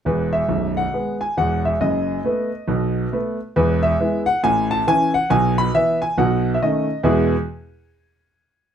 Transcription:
X:1
M:4/4
L:1/16
Q:"Swing" 1/4=137
K:E
V:1 name="Grand piano"
B2 e4 f4 g2 f2 e2 | d12- d2 z2 | B2 e4 f2 g2 a2 g2 f2 | g2 b2 e2 g2 f3 e d4 |
[E,,B,,G,B,EGg]2 z12 z2 |]
V:2 name="Grand piano" clef=bass
[E,,,E,,]4 [B,,,,B,,,]4 [G,B,B]4 [E,,,E,,]4 | [F,,,F,,]4 [A,B,B]4 [B,,,B,,]4 [A,B,B]4 | [E,,,E,,]4 [G,B,E]4 [A,,,A,,]4 [E,CE]4 | [B,,,B,,]4 [E,B,E]4 [B,,,B,,]4 [D,A,C]4 |
z16 |]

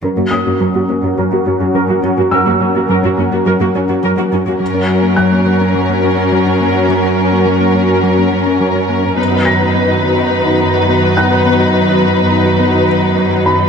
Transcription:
X:1
M:4/4
L:1/16
Q:1/4=105
K:F#mix
V:1 name="Felt piano"
z2 d'12 z2 | e'12 z4 | z4 f'12 | z16 |
z2 a'12 [ff']2- | [ff']8- [ff']2 z4 b2 |]
V:2 name="Violin section"
z16 | z16 | [CA]16- | [CA]16 |
[DB]16- | [DB]16 |]
V:3 name="Analog synth pad"
[F,CFA]16- | [F,CFA]16 | [F,CFA]16- | [F,CFA]16 |
[D,B,FB]16- | [D,B,FB]16 |]
V:4 name="Synth pluck"
F, A, A, C F, C A, C F, F C C F, F C F | F, A, A, C F, C A, C F, F C C F, F C F | F, C z A, F, A, A, C F, A, C C F, C A, F | F, C z A, F, A, A, C F, A, C C F, C A, F |
B, F z D B, D D F B, D F F B, F D B | B, F z D B, D D F B, D F F B, F D B |]
V:5 name="Viola section"
[CA] [A,F] [F,C] [A,F] [CA] [A,F] [F,C] [A,F] [CA] [A,F] [F,C] [A,F] [CA] [A,F] [F,C] [A,F] | [CA] [A,F] [F,C] [A,F] [CA] [A,F] [F,C] [A,F] [CA] [A,F] [F,C] [A,F] [CA] [A,F] [F,C] [A,F] | z16 | z16 |
z16 | z16 |]
V:6 name="Cello section" clef=bass
F,, F,, F,, F,, F,, F,, F,, F,, F,, F,, F,, F,, F,, F,, F,, F,, | F,, F,, F,, F,, F,, F,, F,, F,, F,, F,, F,, F,, F,, F,, F,, F,, | F,,16- | F,,16 |
F,,16- | F,,16 |]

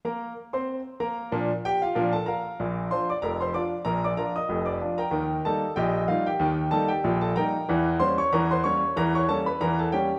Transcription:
X:1
M:2/4
L:1/16
Q:"Swing 16ths" 1/4=94
K:Bb
V:1 name="Grand piano"
[B,Bb]3 [Ccc']3 [B,Bb]2- | [B,Bb]2 [Gg] [Ff]2 [Aa] [Bfb]2- | [Bfb]2 [cc'] [dd'] [Bb] [cc'] [dd']2 | [Bb] [dd'] [Bb] [ee']2 [dd']2 [Bgb]- |
[Bgb]2 [Aa]2 [Geg]2 [Ff] [Gg]- | [Gg]2 [Aa] [Gg]2 [Aa] [Bgb]2- | [Bgb]2 [cc'] [^c^c'] [Bb] [=c=c'] [^c^c']2 | [Bb] [^c^c'] [Aa] [_c_c'] [Bb] [Aa] [Gg]2 |]
V:2 name="Grand piano" clef=bass
z8 | [B,,F,DB]2 z2 [B,,F,DB]2 z2 | [B,,,B,,]2 [F,DF]2 [F,,,F,,]2 [F,DF]2 | [B,,,B,,]2 [F,DF]2 [F,,,F,,]2 [F,DF]2 |
[E,,E,]2 [G,B,E]2 [B,,,B,,]2 [G,B,E]2 | [E,,E,]2 [G,B,E]2 [B,,,B,,]2 [G,B,E]2 | [=E,,=E,]2 [G,B,^C]2 [E,,E,]2 [G,B,C]2 | [=E,,=E,]2 [G,B,^C]2 [E,,E,]2 [G,B,C]2 |]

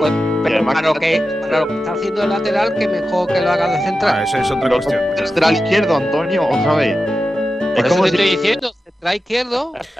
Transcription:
X:1
M:2/4
L:1/16
Q:1/4=111
K:A
V:1 name="Soft synth lead"
A6 z2 | [K:D] d c2 B A2 A2- | A2 c2 d3 z | c d2 f g2 g2- |
g2 e2 d3 z | f e2 d c2 c2 | f e2 d c2 c2 | d c2 B A3 c |]
V:2 name="Nylon-string guitar"
[A,,E,A,CE]4 [E,A,CE]4 | [K:D] [D,A,DF]4 [D,A,DF]2 [A,DF]2 | [D,A,DF]4 [D,A,DF]2 [A,DF]2 | [G,,D,G,B,DG]4 [G,B,DG]4 |
[G,,D,G,B,DG]4 [G,B,DG]2 [G,B,DG]2 | [A,,E,A,CA]4 [E,A,CA]4 | [A,,E,A,CA]4 [E,A,CA]2 [A,CA]2 | [D,A,DF]4 [D,A,DF]4 |]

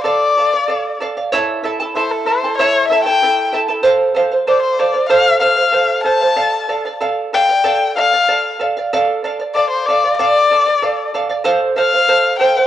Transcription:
X:1
M:2/4
L:1/16
Q:1/4=95
K:Dm
V:1 name="Charango"
[Adf]2 [Adf] [df] [Adf]2 [Adf] [df] | [EA^cea]2 [EAea] [EAa] [EAea]2 [EAea] [EAa] | [EA^cea]2 [EAea] [EAa] [EAea]2 [EAea] [EAa] | [Acf]2 [Acf] [cf] [Acf]2 [Acf] [cf] |
[Acf]2 [Acf] [cf] [Acf]2 [Acf] [cf] | [Adf]2 [Adf] [df] [Adf]2 [Adf] [df] | [Adf]2 [Adf] [df] [Adf]2 [Adf] [df] | [Adf]2 [Adf] [df] [Adf]2 [Adf] [df] |
[Adf]2 [Adf] [df] [Adf]2 [Adf] [df] | [Acf]2 [Acf] [cf] [Acf]2 [Acf] [cf] |]
V:2 name="Erhu"
d6 z2 | z4 c A c2 | ^c2 e g3 z2 | z4 d c d2 |
f2 f4 a2- | a4 z2 g2- | g2 f4 z2 | z4 d c d2 |
d6 z2 | z2 f4 g2 |]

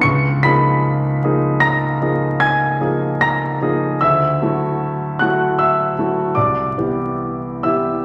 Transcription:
X:1
M:5/4
L:1/8
Q:1/4=75
K:Db
V:1 name="Grand piano"
[d'd''] [_c'_c'']3 [bb']2 [aa']2 [bb']2 | [=e=e']3 [^f^f'] [ee']2 [=d=d']3 [ee'] |]
V:2 name="Grand piano"
D,, [F,B,EA]2 [F,B,EA]2 [F,B,EA]2 [F,B,EA]2 [F,B,EA] | =D,, [^F,=A,=E^F]2 [F,A,EF]2 [F,A,EF] C,, [=E,=B,E=G]2 [E,B,EG] |]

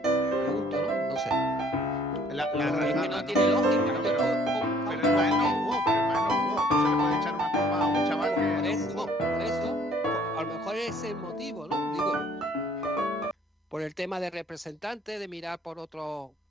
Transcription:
X:1
M:4/4
L:1/8
Q:"Swing" 1/4=144
K:G
V:1 name="Upright piano"
[Bd] [Gc]2 [Bd] [ce] [eg] [ea] [eg]- | [eg]3 [df]2 [ce]3 | [Bd] [Ac]2 [Bd] [ce] [eg] z2 | [K:D] (3[Be] [eg] [gb] [fa] [gb] [ea] [ac'] [gb] [ac'] |
(3[ad'] [gb] [fa] [gb] [fa] [dg] [fa] [dg] [_Be]- | [_Be]3 [Bd] [=Be] [Be]2 [Bd] | [Ac]6 z2 | [Aa] [dd'] [ff'] [ee']2 [dd'] [cc'] [dd'] |]
V:2 name="Upright piano" clef=bass
[C,,C,]2 [G,,,G,,]2 [G,CE]2 [C,,C,]2 | [^C,,^C,]2 [G,^A,E]2 [D,,D,]2 [F,=CD]2 | [G,,B,]2 [A,,C]2 [B,,D]2 [A,,C]2 | [K:D] [G,,,G,,]2 [G,B,]2 [A,,,A,,]2 [G,B,C]2 |
[D,,D,]2 [F,A,D]2 [G,,,G,,]2 [G,B,D]2 | [G,,,G,,]2 [G,_B,D]2 [E,,,E,,]2 [^G,=B,D]2 | [A,,,A,,]2 [A,E]2 [E,,,E,,]2 [A,E]2 | D,2 [F,A,D]2 C,2 [G,A,E]2 |]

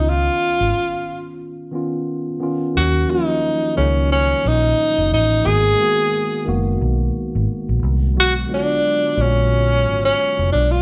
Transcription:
X:1
M:4/4
L:1/16
Q:"Swing 16ths" 1/4=89
K:D#m
V:1 name="Tenor saxophone"
E8 z8 | F2 D4 C2 C2 D4 D2 | G6 z8 z2 | F2 =D4 C4- C C3 D E |]
V:2 name="Tine electric piano"
[D,B,CE]4 z6 [D,B,CE]4 [D,B,CE]2 | [D,F,A,C]2 [D,E,F,A,CE]4 [D,F,A,CD]6 z4 | [D,G,A,B,F]2 [D,G,A,B,F]4 [D,G,A,B,F]6 z4 | [=D,F,G,B,F]2 [D,F,G,B,EF]4 [D,F,G,B,EF]6 z4 |]
V:3 name="Fingered electric bass" clef=bass
C,,2 z G,,, z12 | D,,2 z4 C,,4 A,,,2 z F,,, =A,,,2 | G,,,2 z4 F,,,2 B,,,2 z G,,, z A,,, ^B,,,2 | B,,,2 z4 A,,,4 G,,,2 z E,,, B,,,2 |]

